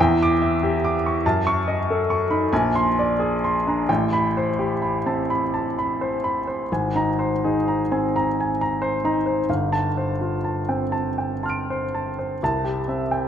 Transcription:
0.00 E2 G5
0.22 D6
0.42 E5
0.63 G4
0.84 D6
1.06 C#6
1.26 F#2 A5
1.47 C#6
1.68 D#5
1.90 A4
2.10 C#6
2.31 D#4 B5
2.53 A#1 G#5
2.75 C6
2.99 D5
3.19 G#4
3.44 C6
3.67 D4 A#5
3.89 A1 G5
4.13 B5
4.37 C5
4.59 G4
4.82 B5
5.06 C4 A5
5.30 B5
5.54 A5
5.79 B5
6.01 C5
6.24 B5
6.47 C5
6.72 G#1 G#5
6.95 D#4 A#5
7.19 C5
7.44 D#4 G#4
7.68 A#5
7.92 C4 G#5
8.16 A#5
8.40 G#5
8.61 A#5
8.82 C5
9.04 D#4 A#5
9.26 C5
9.50 G1 F5
9.73 A5
9.97 C5
10.21 F4
10.44 A5
10.69 C4 G5
10.92 A5
11.18 G5
11.43 A5 C6 F6
11.50 D7
11.70 C5
11.95 A5
12.19 C5
12.43 C2 A5
12.64 G4
12.88 C4 E5
13.11 G5

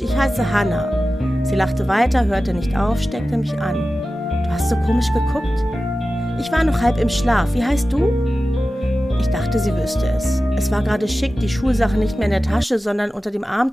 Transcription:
Already playing: C3 G3
0.07 A#1 A#3 D#5
0.35 A1 G3 F5
0.64 D#4 D#5
0.92 A#1 A#3
1.20 C2 C3 D#5
1.49 G3
1.77 A#3
2.05 C2 G3
2.33 A#1 A#3
2.61 G1 G3
2.91 D#4
3.19 D2 D3
3.47 D3 D5
3.75 F3
4.03 A3 F5
4.31 D2 F3
4.59 D2 A3 G5
4.87 C2 F3 A5
5.16 D4
5.44 A1 A3
5.72 A#1 A#2 F5
6.01 F3 F5
6.28 A#3
6.56 A#1 F3
6.85 A1 A#3 D5
7.13 G1 F3
7.42 D4
7.70 A#1 A#3
7.97 C2 C3 A#4
8.26 G3
8.54 A#3 C5
8.81 C2 G3
9.10 A#1 A#3 D#5
9.39 A1 G3 F5
9.67 D#4 D#5
9.95 A#1 A#3
10.23 C2 C3 D#5
10.52 G3
10.80 A#3
11.08 C2 G3
11.37 A#1 A#3
11.65 G1 G3
11.94 D#4
12.22 D2 D3
12.50 D3 D5

